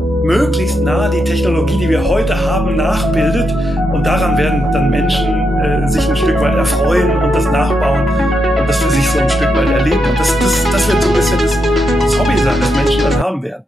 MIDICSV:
0, 0, Header, 1, 8, 480
1, 0, Start_track
1, 0, Tempo, 491803
1, 76, Time_signature, 4, 2, 24, 8
1, 12900, End_track
2, 0, Start_track
2, 0, Title_t, "Supersaw synth"
2, 0, Program_c, 0, 81
2, 0, Note_on_c, 0, 71, 107
2, 1901, Note_off_c, 0, 71, 0
2, 1995, Note_on_c, 0, 73, 109
2, 2861, Note_off_c, 0, 73, 0
2, 2956, Note_on_c, 0, 76, 102
2, 3581, Note_off_c, 0, 76, 0
2, 3676, Note_on_c, 0, 78, 102
2, 5741, Note_off_c, 0, 78, 0
2, 5836, Note_on_c, 0, 73, 104
2, 6701, Note_off_c, 0, 73, 0
2, 6796, Note_on_c, 0, 69, 100
2, 7421, Note_off_c, 0, 69, 0
2, 7515, Note_on_c, 0, 73, 108
2, 9581, Note_off_c, 0, 73, 0
2, 9675, Note_on_c, 0, 71, 107
2, 10541, Note_off_c, 0, 71, 0
2, 10636, Note_on_c, 0, 68, 103
2, 11261, Note_off_c, 0, 68, 0
2, 11355, Note_on_c, 0, 68, 103
2, 12900, Note_off_c, 0, 68, 0
2, 12900, End_track
3, 0, Start_track
3, 0, Title_t, "Synth pluck"
3, 0, Program_c, 1, 84
3, 0, Note_on_c, 1, 71, 92
3, 1901, Note_off_c, 1, 71, 0
3, 1996, Note_on_c, 1, 73, 94
3, 2861, Note_off_c, 1, 73, 0
3, 2956, Note_on_c, 1, 76, 94
3, 3581, Note_off_c, 1, 76, 0
3, 3676, Note_on_c, 1, 78, 91
3, 5741, Note_off_c, 1, 78, 0
3, 5835, Note_on_c, 1, 73, 98
3, 6701, Note_off_c, 1, 73, 0
3, 6796, Note_on_c, 1, 69, 94
3, 7421, Note_off_c, 1, 69, 0
3, 7516, Note_on_c, 1, 73, 91
3, 9581, Note_off_c, 1, 73, 0
3, 9675, Note_on_c, 1, 71, 98
3, 10541, Note_off_c, 1, 71, 0
3, 10636, Note_on_c, 1, 68, 93
3, 11261, Note_off_c, 1, 68, 0
3, 11355, Note_on_c, 1, 68, 91
3, 12900, Note_off_c, 1, 68, 0
3, 12900, End_track
4, 0, Start_track
4, 0, Title_t, "Synth arpeggio sound"
4, 0, Program_c, 2, 84
4, 5836, Note_on_c, 2, 61, 96
4, 5886, Note_off_c, 2, 61, 0
4, 5958, Note_on_c, 2, 78, 72
4, 6007, Note_off_c, 2, 78, 0
4, 6076, Note_on_c, 2, 66, 101
4, 6126, Note_off_c, 2, 66, 0
4, 6198, Note_on_c, 2, 76, 75
4, 6227, Note_off_c, 2, 76, 0
4, 6316, Note_on_c, 2, 76, 82
4, 6391, Note_off_c, 2, 76, 0
4, 6438, Note_on_c, 2, 64, 78
4, 6467, Note_off_c, 2, 64, 0
4, 6556, Note_on_c, 2, 61, 97
4, 6606, Note_off_c, 2, 61, 0
4, 6678, Note_on_c, 2, 78, 75
4, 6727, Note_off_c, 2, 78, 0
4, 6796, Note_on_c, 2, 66, 104
4, 6846, Note_off_c, 2, 66, 0
4, 6918, Note_on_c, 2, 76, 73
4, 6947, Note_off_c, 2, 76, 0
4, 7036, Note_on_c, 2, 76, 74
4, 7111, Note_off_c, 2, 76, 0
4, 7157, Note_on_c, 2, 64, 76
4, 7187, Note_off_c, 2, 64, 0
4, 7276, Note_on_c, 2, 61, 97
4, 7326, Note_off_c, 2, 61, 0
4, 7397, Note_on_c, 2, 78, 77
4, 7446, Note_off_c, 2, 78, 0
4, 7516, Note_on_c, 2, 66, 96
4, 7566, Note_off_c, 2, 66, 0
4, 7637, Note_on_c, 2, 76, 73
4, 7667, Note_off_c, 2, 76, 0
4, 7756, Note_on_c, 2, 76, 81
4, 7831, Note_off_c, 2, 76, 0
4, 7877, Note_on_c, 2, 64, 76
4, 7907, Note_off_c, 2, 64, 0
4, 7996, Note_on_c, 2, 61, 97
4, 8046, Note_off_c, 2, 61, 0
4, 8117, Note_on_c, 2, 78, 72
4, 8166, Note_off_c, 2, 78, 0
4, 8236, Note_on_c, 2, 66, 100
4, 8286, Note_off_c, 2, 66, 0
4, 8357, Note_on_c, 2, 76, 78
4, 8387, Note_off_c, 2, 76, 0
4, 8476, Note_on_c, 2, 76, 76
4, 8551, Note_off_c, 2, 76, 0
4, 8598, Note_on_c, 2, 64, 75
4, 8627, Note_off_c, 2, 64, 0
4, 8716, Note_on_c, 2, 61, 104
4, 8766, Note_off_c, 2, 61, 0
4, 8838, Note_on_c, 2, 78, 72
4, 8886, Note_off_c, 2, 78, 0
4, 8956, Note_on_c, 2, 66, 99
4, 9006, Note_off_c, 2, 66, 0
4, 9078, Note_on_c, 2, 76, 79
4, 9107, Note_off_c, 2, 76, 0
4, 9196, Note_on_c, 2, 76, 82
4, 9271, Note_off_c, 2, 76, 0
4, 9317, Note_on_c, 2, 64, 75
4, 9347, Note_off_c, 2, 64, 0
4, 9436, Note_on_c, 2, 61, 99
4, 9486, Note_off_c, 2, 61, 0
4, 9558, Note_on_c, 2, 78, 70
4, 9606, Note_off_c, 2, 78, 0
4, 9676, Note_on_c, 2, 68, 97
4, 9726, Note_off_c, 2, 68, 0
4, 9797, Note_on_c, 2, 80, 73
4, 9827, Note_off_c, 2, 80, 0
4, 9915, Note_on_c, 2, 80, 73
4, 9991, Note_off_c, 2, 80, 0
4, 10037, Note_on_c, 2, 64, 73
4, 10066, Note_off_c, 2, 64, 0
4, 10156, Note_on_c, 2, 59, 101
4, 10206, Note_off_c, 2, 59, 0
4, 10277, Note_on_c, 2, 83, 81
4, 10326, Note_off_c, 2, 83, 0
4, 10396, Note_on_c, 2, 68, 101
4, 10446, Note_off_c, 2, 68, 0
4, 10517, Note_on_c, 2, 80, 78
4, 10547, Note_off_c, 2, 80, 0
4, 10636, Note_on_c, 2, 80, 81
4, 10711, Note_off_c, 2, 80, 0
4, 10757, Note_on_c, 2, 64, 76
4, 10787, Note_off_c, 2, 64, 0
4, 10876, Note_on_c, 2, 59, 101
4, 10926, Note_off_c, 2, 59, 0
4, 10997, Note_on_c, 2, 83, 76
4, 11046, Note_off_c, 2, 83, 0
4, 11115, Note_on_c, 2, 68, 99
4, 11166, Note_off_c, 2, 68, 0
4, 11237, Note_on_c, 2, 80, 75
4, 11266, Note_off_c, 2, 80, 0
4, 11355, Note_on_c, 2, 80, 72
4, 11431, Note_off_c, 2, 80, 0
4, 11477, Note_on_c, 2, 64, 76
4, 11506, Note_off_c, 2, 64, 0
4, 11595, Note_on_c, 2, 59, 103
4, 11646, Note_off_c, 2, 59, 0
4, 11717, Note_on_c, 2, 83, 75
4, 11766, Note_off_c, 2, 83, 0
4, 11835, Note_on_c, 2, 68, 100
4, 11886, Note_off_c, 2, 68, 0
4, 11957, Note_on_c, 2, 80, 74
4, 11986, Note_off_c, 2, 80, 0
4, 12075, Note_on_c, 2, 80, 81
4, 12151, Note_off_c, 2, 80, 0
4, 12197, Note_on_c, 2, 64, 78
4, 12226, Note_off_c, 2, 64, 0
4, 12315, Note_on_c, 2, 59, 96
4, 12366, Note_off_c, 2, 59, 0
4, 12437, Note_on_c, 2, 83, 77
4, 12486, Note_off_c, 2, 83, 0
4, 12556, Note_on_c, 2, 68, 97
4, 12606, Note_off_c, 2, 68, 0
4, 12677, Note_on_c, 2, 80, 76
4, 12707, Note_off_c, 2, 80, 0
4, 12796, Note_on_c, 2, 59, 78
4, 12846, Note_off_c, 2, 59, 0
4, 12900, End_track
5, 0, Start_track
5, 0, Title_t, "Analog synth pad"
5, 0, Program_c, 3, 89
5, 0, Note_on_c, 3, 49, 82
5, 0, Note_on_c, 3, 52, 72
5, 0, Note_on_c, 3, 56, 74
5, 0, Note_on_c, 3, 64, 90
5, 76, Note_on_c, 3, 61, 77
5, 1957, Note_off_c, 3, 56, 0
5, 1977, Note_off_c, 3, 61, 0
5, 1996, Note_on_c, 3, 54, 75
5, 1996, Note_on_c, 3, 57, 72
5, 9637, Note_off_c, 3, 49, 0
5, 9637, Note_off_c, 3, 52, 0
5, 9637, Note_off_c, 3, 54, 0
5, 9637, Note_off_c, 3, 57, 0
5, 9637, Note_off_c, 3, 64, 0
5, 9676, Note_on_c, 3, 44, 81
5, 9676, Note_on_c, 3, 47, 75
5, 9676, Note_on_c, 3, 52, 75
5, 9676, Note_on_c, 3, 59, 74
5, 9676, Note_on_c, 3, 64, 90
5, 11577, Note_off_c, 3, 59, 0
5, 11596, Note_on_c, 3, 61, 76
5, 12900, Note_off_c, 3, 44, 0
5, 12900, Note_off_c, 3, 47, 0
5, 12900, Note_off_c, 3, 52, 0
5, 12900, Note_off_c, 3, 61, 0
5, 12900, Note_off_c, 3, 64, 0
5, 12900, End_track
6, 0, Start_track
6, 0, Title_t, "Analog synth bass"
6, 0, Program_c, 4, 38
6, 0, Note_on_c, 4, 37, 91
6, 1972, Note_off_c, 4, 37, 0
6, 1996, Note_on_c, 4, 30, 92
6, 5812, Note_off_c, 4, 30, 0
6, 5836, Note_on_c, 4, 33, 90
6, 9652, Note_off_c, 4, 33, 0
6, 9676, Note_on_c, 4, 32, 93
6, 12900, Note_off_c, 4, 32, 0
6, 12900, End_track
7, 0, Start_track
7, 0, Title_t, "Swell"
7, 0, Program_c, 5, 103
7, 12556, Note_on_c, 5, 60, 77
7, 12900, Note_off_c, 5, 60, 0
7, 12900, End_track
8, 0, Start_track
8, 0, Title_t, "Drums"
8, 73, Note_on_c, 9, 82, 85
8, 76, Note_on_c, 9, 42, 73
8, 171, Note_off_c, 9, 82, 0
8, 174, Note_off_c, 9, 42, 0
8, 193, Note_on_c, 9, 42, 43
8, 290, Note_off_c, 9, 42, 0
8, 313, Note_on_c, 9, 82, 58
8, 316, Note_on_c, 9, 42, 76
8, 411, Note_off_c, 9, 82, 0
8, 414, Note_off_c, 9, 42, 0
8, 438, Note_on_c, 9, 42, 51
8, 535, Note_off_c, 9, 42, 0
8, 552, Note_on_c, 9, 82, 86
8, 556, Note_on_c, 9, 42, 75
8, 649, Note_off_c, 9, 82, 0
8, 654, Note_off_c, 9, 42, 0
8, 683, Note_on_c, 9, 38, 50
8, 781, Note_off_c, 9, 38, 0
8, 790, Note_on_c, 9, 82, 61
8, 796, Note_on_c, 9, 42, 79
8, 888, Note_off_c, 9, 82, 0
8, 894, Note_off_c, 9, 42, 0
8, 918, Note_on_c, 9, 42, 51
8, 1015, Note_off_c, 9, 42, 0
8, 1031, Note_on_c, 9, 82, 74
8, 1036, Note_on_c, 9, 42, 80
8, 1129, Note_off_c, 9, 82, 0
8, 1133, Note_off_c, 9, 42, 0
8, 1155, Note_on_c, 9, 38, 50
8, 1252, Note_off_c, 9, 38, 0
8, 1276, Note_on_c, 9, 42, 76
8, 1281, Note_on_c, 9, 82, 66
8, 1373, Note_off_c, 9, 42, 0
8, 1378, Note_off_c, 9, 82, 0
8, 1397, Note_on_c, 9, 42, 48
8, 1495, Note_off_c, 9, 42, 0
8, 1516, Note_on_c, 9, 42, 76
8, 1518, Note_on_c, 9, 82, 81
8, 1613, Note_off_c, 9, 42, 0
8, 1615, Note_off_c, 9, 82, 0
8, 1640, Note_on_c, 9, 38, 32
8, 1737, Note_off_c, 9, 38, 0
8, 1756, Note_on_c, 9, 42, 78
8, 1757, Note_on_c, 9, 82, 67
8, 1853, Note_off_c, 9, 42, 0
8, 1854, Note_off_c, 9, 82, 0
8, 1876, Note_on_c, 9, 42, 43
8, 1877, Note_off_c, 9, 42, 0
8, 1877, Note_on_c, 9, 42, 51
8, 1975, Note_off_c, 9, 42, 0
8, 1990, Note_on_c, 9, 82, 81
8, 1996, Note_on_c, 9, 42, 72
8, 2088, Note_off_c, 9, 82, 0
8, 2093, Note_off_c, 9, 42, 0
8, 2125, Note_on_c, 9, 38, 38
8, 2222, Note_off_c, 9, 38, 0
8, 2236, Note_on_c, 9, 42, 72
8, 2237, Note_on_c, 9, 82, 61
8, 2333, Note_off_c, 9, 42, 0
8, 2335, Note_off_c, 9, 82, 0
8, 2356, Note_on_c, 9, 42, 39
8, 2357, Note_off_c, 9, 42, 0
8, 2357, Note_on_c, 9, 42, 48
8, 2455, Note_off_c, 9, 42, 0
8, 2476, Note_on_c, 9, 42, 73
8, 2478, Note_on_c, 9, 82, 82
8, 2573, Note_off_c, 9, 42, 0
8, 2576, Note_off_c, 9, 82, 0
8, 2594, Note_on_c, 9, 38, 47
8, 2692, Note_off_c, 9, 38, 0
8, 2716, Note_on_c, 9, 42, 77
8, 2719, Note_on_c, 9, 46, 80
8, 2814, Note_off_c, 9, 42, 0
8, 2816, Note_off_c, 9, 46, 0
8, 2955, Note_on_c, 9, 82, 78
8, 2956, Note_on_c, 9, 42, 74
8, 3053, Note_off_c, 9, 82, 0
8, 3054, Note_off_c, 9, 42, 0
8, 3081, Note_on_c, 9, 38, 49
8, 3179, Note_off_c, 9, 38, 0
8, 3196, Note_on_c, 9, 42, 71
8, 3196, Note_on_c, 9, 82, 60
8, 3293, Note_off_c, 9, 82, 0
8, 3294, Note_off_c, 9, 42, 0
8, 3318, Note_on_c, 9, 42, 47
8, 3416, Note_off_c, 9, 42, 0
8, 3434, Note_on_c, 9, 82, 76
8, 3436, Note_on_c, 9, 42, 73
8, 3531, Note_off_c, 9, 82, 0
8, 3534, Note_off_c, 9, 42, 0
8, 3676, Note_on_c, 9, 42, 73
8, 3678, Note_on_c, 9, 82, 77
8, 3774, Note_off_c, 9, 42, 0
8, 3775, Note_off_c, 9, 82, 0
8, 3795, Note_on_c, 9, 38, 39
8, 3798, Note_on_c, 9, 42, 49
8, 3893, Note_off_c, 9, 38, 0
8, 3896, Note_off_c, 9, 42, 0
8, 3916, Note_on_c, 9, 82, 60
8, 3917, Note_on_c, 9, 42, 72
8, 4013, Note_off_c, 9, 82, 0
8, 4014, Note_off_c, 9, 42, 0
8, 4156, Note_on_c, 9, 42, 73
8, 4159, Note_on_c, 9, 82, 66
8, 4254, Note_off_c, 9, 42, 0
8, 4257, Note_off_c, 9, 82, 0
8, 4278, Note_on_c, 9, 42, 49
8, 4376, Note_off_c, 9, 42, 0
8, 4393, Note_on_c, 9, 82, 81
8, 4396, Note_on_c, 9, 42, 73
8, 4490, Note_off_c, 9, 82, 0
8, 4494, Note_off_c, 9, 42, 0
8, 4518, Note_on_c, 9, 38, 50
8, 4518, Note_on_c, 9, 42, 32
8, 4615, Note_off_c, 9, 42, 0
8, 4616, Note_off_c, 9, 38, 0
8, 4627, Note_on_c, 9, 82, 64
8, 4636, Note_on_c, 9, 42, 71
8, 4725, Note_off_c, 9, 82, 0
8, 4734, Note_off_c, 9, 42, 0
8, 4758, Note_on_c, 9, 42, 49
8, 4856, Note_off_c, 9, 42, 0
8, 4870, Note_on_c, 9, 82, 74
8, 4876, Note_on_c, 9, 42, 71
8, 4967, Note_off_c, 9, 82, 0
8, 4974, Note_off_c, 9, 42, 0
8, 5001, Note_on_c, 9, 38, 52
8, 5098, Note_off_c, 9, 38, 0
8, 5115, Note_on_c, 9, 82, 67
8, 5116, Note_on_c, 9, 42, 73
8, 5212, Note_off_c, 9, 82, 0
8, 5214, Note_off_c, 9, 42, 0
8, 5238, Note_on_c, 9, 42, 46
8, 5335, Note_off_c, 9, 42, 0
8, 5349, Note_on_c, 9, 82, 82
8, 5356, Note_on_c, 9, 42, 67
8, 5446, Note_off_c, 9, 82, 0
8, 5454, Note_off_c, 9, 42, 0
8, 5478, Note_on_c, 9, 38, 38
8, 5576, Note_off_c, 9, 38, 0
8, 5596, Note_on_c, 9, 42, 70
8, 5596, Note_on_c, 9, 82, 60
8, 5693, Note_off_c, 9, 82, 0
8, 5694, Note_off_c, 9, 42, 0
8, 5718, Note_on_c, 9, 42, 49
8, 5719, Note_off_c, 9, 42, 0
8, 5719, Note_on_c, 9, 42, 42
8, 5817, Note_off_c, 9, 42, 0
8, 5842, Note_on_c, 9, 82, 87
8, 5940, Note_off_c, 9, 82, 0
8, 5956, Note_on_c, 9, 38, 43
8, 6053, Note_off_c, 9, 38, 0
8, 6076, Note_on_c, 9, 42, 71
8, 6080, Note_on_c, 9, 82, 69
8, 6173, Note_off_c, 9, 42, 0
8, 6177, Note_off_c, 9, 82, 0
8, 6191, Note_on_c, 9, 42, 44
8, 6289, Note_off_c, 9, 42, 0
8, 6316, Note_on_c, 9, 42, 73
8, 6317, Note_on_c, 9, 82, 85
8, 6413, Note_off_c, 9, 42, 0
8, 6414, Note_off_c, 9, 82, 0
8, 6444, Note_on_c, 9, 38, 51
8, 6542, Note_off_c, 9, 38, 0
8, 6556, Note_on_c, 9, 42, 70
8, 6557, Note_on_c, 9, 46, 82
8, 6653, Note_off_c, 9, 42, 0
8, 6655, Note_off_c, 9, 46, 0
8, 6677, Note_on_c, 9, 42, 50
8, 6775, Note_off_c, 9, 42, 0
8, 6796, Note_on_c, 9, 42, 74
8, 6796, Note_on_c, 9, 82, 78
8, 6893, Note_off_c, 9, 42, 0
8, 6894, Note_off_c, 9, 82, 0
8, 6917, Note_on_c, 9, 38, 47
8, 7014, Note_off_c, 9, 38, 0
8, 7036, Note_on_c, 9, 42, 74
8, 7038, Note_on_c, 9, 82, 61
8, 7133, Note_off_c, 9, 42, 0
8, 7135, Note_off_c, 9, 82, 0
8, 7157, Note_on_c, 9, 42, 48
8, 7255, Note_off_c, 9, 42, 0
8, 7275, Note_on_c, 9, 42, 70
8, 7278, Note_on_c, 9, 82, 81
8, 7373, Note_off_c, 9, 42, 0
8, 7376, Note_off_c, 9, 82, 0
8, 7515, Note_on_c, 9, 42, 72
8, 7518, Note_on_c, 9, 82, 65
8, 7613, Note_off_c, 9, 42, 0
8, 7615, Note_off_c, 9, 82, 0
8, 7640, Note_on_c, 9, 38, 52
8, 7737, Note_off_c, 9, 38, 0
8, 7755, Note_on_c, 9, 42, 74
8, 7757, Note_on_c, 9, 82, 85
8, 7853, Note_off_c, 9, 42, 0
8, 7855, Note_off_c, 9, 82, 0
8, 7874, Note_on_c, 9, 42, 42
8, 7972, Note_off_c, 9, 42, 0
8, 7993, Note_on_c, 9, 82, 63
8, 7995, Note_on_c, 9, 42, 78
8, 8090, Note_off_c, 9, 82, 0
8, 8093, Note_off_c, 9, 42, 0
8, 8117, Note_on_c, 9, 42, 51
8, 8215, Note_off_c, 9, 42, 0
8, 8231, Note_on_c, 9, 82, 91
8, 8235, Note_on_c, 9, 42, 75
8, 8329, Note_off_c, 9, 82, 0
8, 8333, Note_off_c, 9, 42, 0
8, 8356, Note_on_c, 9, 38, 53
8, 8453, Note_off_c, 9, 38, 0
8, 8473, Note_on_c, 9, 82, 60
8, 8475, Note_on_c, 9, 42, 75
8, 8571, Note_off_c, 9, 82, 0
8, 8573, Note_off_c, 9, 42, 0
8, 8597, Note_on_c, 9, 42, 51
8, 8694, Note_off_c, 9, 42, 0
8, 8715, Note_on_c, 9, 42, 74
8, 8719, Note_on_c, 9, 82, 82
8, 8813, Note_off_c, 9, 42, 0
8, 8816, Note_off_c, 9, 82, 0
8, 8845, Note_on_c, 9, 38, 45
8, 8942, Note_off_c, 9, 38, 0
8, 8948, Note_on_c, 9, 82, 70
8, 8955, Note_on_c, 9, 42, 77
8, 9046, Note_off_c, 9, 82, 0
8, 9053, Note_off_c, 9, 42, 0
8, 9077, Note_on_c, 9, 42, 48
8, 9175, Note_off_c, 9, 42, 0
8, 9186, Note_on_c, 9, 82, 80
8, 9196, Note_on_c, 9, 42, 72
8, 9283, Note_off_c, 9, 82, 0
8, 9293, Note_off_c, 9, 42, 0
8, 9313, Note_on_c, 9, 38, 37
8, 9411, Note_off_c, 9, 38, 0
8, 9436, Note_on_c, 9, 42, 75
8, 9436, Note_on_c, 9, 82, 61
8, 9533, Note_off_c, 9, 42, 0
8, 9534, Note_off_c, 9, 82, 0
8, 9554, Note_on_c, 9, 42, 43
8, 9558, Note_off_c, 9, 42, 0
8, 9558, Note_on_c, 9, 42, 52
8, 9655, Note_off_c, 9, 42, 0
8, 9676, Note_on_c, 9, 42, 74
8, 9683, Note_on_c, 9, 82, 78
8, 9773, Note_off_c, 9, 42, 0
8, 9781, Note_off_c, 9, 82, 0
8, 9800, Note_on_c, 9, 38, 40
8, 9898, Note_off_c, 9, 38, 0
8, 9916, Note_on_c, 9, 42, 78
8, 9920, Note_on_c, 9, 82, 56
8, 10013, Note_off_c, 9, 42, 0
8, 10017, Note_off_c, 9, 82, 0
8, 10037, Note_on_c, 9, 42, 52
8, 10040, Note_off_c, 9, 42, 0
8, 10040, Note_on_c, 9, 42, 42
8, 10137, Note_off_c, 9, 42, 0
8, 10156, Note_on_c, 9, 42, 79
8, 10157, Note_on_c, 9, 82, 89
8, 10253, Note_off_c, 9, 42, 0
8, 10255, Note_off_c, 9, 82, 0
8, 10281, Note_on_c, 9, 38, 51
8, 10379, Note_off_c, 9, 38, 0
8, 10395, Note_on_c, 9, 42, 80
8, 10395, Note_on_c, 9, 46, 72
8, 10493, Note_off_c, 9, 42, 0
8, 10493, Note_off_c, 9, 46, 0
8, 10517, Note_on_c, 9, 42, 52
8, 10615, Note_off_c, 9, 42, 0
8, 10635, Note_on_c, 9, 42, 82
8, 10639, Note_on_c, 9, 82, 87
8, 10733, Note_off_c, 9, 42, 0
8, 10737, Note_off_c, 9, 82, 0
8, 10765, Note_on_c, 9, 38, 54
8, 10862, Note_off_c, 9, 38, 0
8, 10875, Note_on_c, 9, 42, 76
8, 10884, Note_on_c, 9, 82, 69
8, 10973, Note_off_c, 9, 42, 0
8, 10982, Note_off_c, 9, 82, 0
8, 10997, Note_on_c, 9, 42, 51
8, 11094, Note_off_c, 9, 42, 0
8, 11112, Note_on_c, 9, 82, 87
8, 11115, Note_on_c, 9, 42, 76
8, 11210, Note_off_c, 9, 82, 0
8, 11213, Note_off_c, 9, 42, 0
8, 11355, Note_on_c, 9, 42, 79
8, 11363, Note_on_c, 9, 82, 61
8, 11453, Note_off_c, 9, 42, 0
8, 11460, Note_off_c, 9, 82, 0
8, 11476, Note_on_c, 9, 38, 53
8, 11477, Note_on_c, 9, 42, 53
8, 11574, Note_off_c, 9, 38, 0
8, 11574, Note_off_c, 9, 42, 0
8, 11593, Note_on_c, 9, 82, 76
8, 11595, Note_on_c, 9, 42, 78
8, 11691, Note_off_c, 9, 82, 0
8, 11693, Note_off_c, 9, 42, 0
8, 11717, Note_on_c, 9, 42, 36
8, 11720, Note_off_c, 9, 42, 0
8, 11720, Note_on_c, 9, 42, 46
8, 11818, Note_off_c, 9, 42, 0
8, 11834, Note_on_c, 9, 82, 64
8, 11835, Note_on_c, 9, 42, 81
8, 11932, Note_off_c, 9, 82, 0
8, 11933, Note_off_c, 9, 42, 0
8, 11957, Note_on_c, 9, 42, 54
8, 12054, Note_off_c, 9, 42, 0
8, 12074, Note_on_c, 9, 82, 88
8, 12075, Note_on_c, 9, 42, 78
8, 12172, Note_off_c, 9, 82, 0
8, 12173, Note_off_c, 9, 42, 0
8, 12204, Note_on_c, 9, 38, 54
8, 12302, Note_off_c, 9, 38, 0
8, 12312, Note_on_c, 9, 82, 70
8, 12315, Note_on_c, 9, 42, 84
8, 12322, Note_on_c, 9, 38, 106
8, 12409, Note_off_c, 9, 82, 0
8, 12413, Note_off_c, 9, 42, 0
8, 12420, Note_off_c, 9, 38, 0
8, 12437, Note_on_c, 9, 42, 56
8, 12441, Note_on_c, 9, 38, 45
8, 12535, Note_off_c, 9, 42, 0
8, 12538, Note_off_c, 9, 38, 0
8, 12551, Note_on_c, 9, 82, 91
8, 12556, Note_on_c, 9, 42, 82
8, 12649, Note_off_c, 9, 82, 0
8, 12653, Note_off_c, 9, 42, 0
8, 12677, Note_on_c, 9, 38, 52
8, 12677, Note_on_c, 9, 42, 36
8, 12775, Note_off_c, 9, 38, 0
8, 12775, Note_off_c, 9, 42, 0
8, 12793, Note_on_c, 9, 82, 80
8, 12796, Note_on_c, 9, 42, 79
8, 12891, Note_off_c, 9, 82, 0
8, 12894, Note_off_c, 9, 42, 0
8, 12900, End_track
0, 0, End_of_file